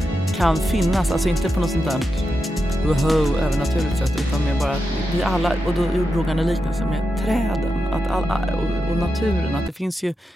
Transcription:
0.00 0.40 D3 medium
0.00 0.11 A3 loud
0.00 5.68 F#4 medium
0.00 1.79 C#5 medium
0.00 9.68 E5 medium
0.00 djembe slap soft
0.00 shaker soft
0.12 0.32 F#2 medium
0.12 0.26 C#3 medium
0.28 0.39 G#3 medium
0.28 shaker medium
0.39 1.42 E1 loud
0.39 4.72 E3 medium
0.39 0.53 F#3 loud
0.39 kick loud
0.39 shaker soft
0.55 0.62 G#3 medium
0.55 djembe tone soft
0.55 shaker soft
0.66 0.80 F#3 medium
0.66 djembe bass medium
0.81 0.92 C#4 loud
0.81 shaker medium
0.93 1.07 E4 medium
0.93 kick loud
0.93 snare medium
0.93 shaker medium
1.08 1.20 E4 loud
1.08 djembe tone medium
1.08 shaker soft
1.20 1.34 F#3 loud
1.20 9.68 G#5 medium
1.35 1.47 G#3 medium
1.35 djembe tone medium
1.35 shaker medium
1.47 1.61 F#3 medium
1.47 kick medium
1.47 djembe slap medium
1.47 shaker medium
1.63 1.70 G#3 medium
1.63 shaker soft
1.75 1.88 E3 medium
1.75 djembe bass medium
1.90 2.01 C#4 medium
1.90 shaker medium
2.02 kick loud
2.02 snare medium
2.02 shaker medium
2.17 2.28 G#3 medium
2.17 djembe bass medium
2.17 shaker soft
2.28 2.40 B1 medium
2.28 2.42 C#3 medium
2.28 djembe slap soft
2.44 2.55 G#3 medium
2.44 shaker medium
2.56 3.59 E1 loud
2.56 2.69 F#3 loud
2.56 shaker soft
2.69 2.78 G#3 medium
2.69 djembe slap medium
2.69 djembe tone soft
2.69 shaker soft
2.83 2.96 F#3 medium
2.83 djembe bass medium
2.98 3.09 C#4 loud
2.98 shaker medium
3.10 3.23 E4 medium
3.10 snare loud
3.10 shaker soft
3.24 3.36 E4 loud
3.24 djembe slap medium
3.24 djembe tone medium
3.24 shaker soft
3.36 3.50 F#3 loud
3.51 3.62 G#3 medium
3.51 djembe tone medium
3.51 shaker medium
3.63 3.84 B1 medium
3.63 3.77 F#3 medium
3.63 shaker medium
3.78 3.86 G#3 medium
3.78 snare soft
3.78 djembe bass medium
3.78 shaker soft
3.91 4.66 B1 loud
3.91 4.04 E3 loud
3.91 djembe slap medium
4.05 4.16 C#4 medium
4.05 djembe bass medium
4.05 shaker medium
4.17 4.31 C#4 medium
4.17 snare loud
4.17 shaker medium
4.32 4.44 G#3 loud
4.32 djembe slap medium
4.32 shaker soft
4.45 4.58 C#3 medium
4.59 4.71 G#3 medium
4.59 shaker medium
4.72 9.02 F#1 medium
4.72 4.85 F#3 medium
4.72 9.05 F#3 medium
4.72 downlifter medium
4.86 4.94 G#3 medium
4.93 9.68 C#4 medium
4.99 5.12 F#3 medium
5.14 5.25 C#4 medium
5.26 5.39 E4 medium
5.41 5.52 E4 medium
5.53 5.66 F#3 medium
5.67 5.79 A3 medium
5.80 5.93 F#3 medium
5.95 6.02 G#3 medium
6.07 6.20 E3 medium
6.22 6.33 C#4 medium
6.34 6.47 C#4 medium
6.49 6.60 A3 medium
6.61 6.75 C#3 medium
6.76 6.88 G#3 medium
6.88 7.01 F#3 medium
7.03 7.10 G#3 medium
7.15 7.28 F#3 medium
7.30 7.41 C#4 medium
7.42 7.56 E4 medium
7.57 7.68 E4 medium
7.69 7.83 F#3 medium
7.84 7.95 A3 medium
7.97 8.10 F#3 medium
8.11 8.18 G#3 medium
8.24 8.37 E3 medium
8.39 8.50 C#4 medium
8.51 8.64 C#4 medium
8.66 8.77 A3 medium
8.78 8.91 C#3 medium
8.93 9.04 G#3 medium
9.05 9.68 C#2 medium
9.05 9.68 C#3 medium
9.05 9.18 F#3 medium
9.19 9.27 G#3 medium
9.19 djembe tone soft
9.31 9.45 F#3 medium
9.31 djembe bass medium
9.47 9.58 C#4 medium
9.59 9.68 E4 medium
9.59 9.68 B4 medium

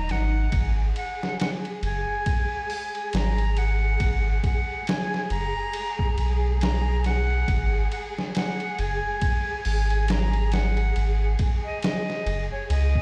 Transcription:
0.00 0.11 D#1 medium
0.00 0.55 D#4 medium
0.00 0.12 A#5 loud
0.09 0.48 G#1 loud
0.09 0.72 F#5 loud
0.09 snare soft
0.09 ride medium
0.52 0.92 G#1 loud
0.52 13.02 G#4 medium
0.52 kick loud
0.52 ride medium
0.96 1.37 F#5 medium
0.96 ride medium
1.23 snare medium
1.40 1.50 F#5 loud
1.40 snare loud
1.40 ride medium
1.65 ride soft
1.83 2.05 F#1 loud
1.83 3.10 G#5 loud
1.83 ride medium
2.26 kick loud
2.26 ride medium
2.70 open hi-hat medium
2.95 ride soft
3.13 3.97 G#1 medium
3.13 3.59 A#5 loud
3.13 snare loud
3.13 ride medium
3.38 ride soft
3.57 4.44 F#5 loud
3.57 ride medium
4.00 4.39 G#1 loud
4.00 kick loud
4.00 ride medium
4.44 4.90 F#5 medium
4.44 kick loud
4.44 ride medium
4.87 5.31 G#5 loud
4.87 snare loud
4.87 ride medium
5.14 snare soft
5.30 5.53 F#1 medium
5.30 6.33 A#5 loud
5.30 ride medium
5.73 ride medium
5.99 kick medium
6.18 7.45 B1 medium
6.18 ride medium
6.61 7.02 A#5 loud
6.61 snare loud
6.61 ride medium
7.04 7.88 F#5 loud
7.04 snare soft
7.04 ride medium
7.48 7.87 G#1 loud
7.48 kick loud
7.48 ride medium
7.92 8.02 F#5 medium
7.92 ride medium
8.18 snare medium
8.35 8.81 F#5 loud
8.35 snare loud
8.35 ride medium
8.60 ride soft
8.79 9.01 F#1 loud
8.79 10.12 G#5 loud
8.79 ride medium
9.21 kick loud
9.21 ride loud
9.65 10.93 G#1 medium
9.65 open hi-hat medium
9.90 ride soft
10.08 10.54 A#5 loud
10.08 snare loud
10.08 ride medium
10.33 ride soft
10.52 11.35 F#5 loud
10.52 snare loud
10.52 ride medium
10.77 ride soft
10.96 11.35 G#1 loud
10.96 ride medium
11.39 kick loud
11.39 ride medium
11.65 11.82 D#5 medium
11.83 12.48 D#5 medium
11.83 snare loud
11.83 ride medium
12.10 snare soft
12.26 12.48 F#1 loud
12.26 ride medium
12.52 12.69 C#5 medium
12.70 13.02 C#2 loud
12.70 13.02 D#5 loud
12.70 ride loud
12.95 kick medium

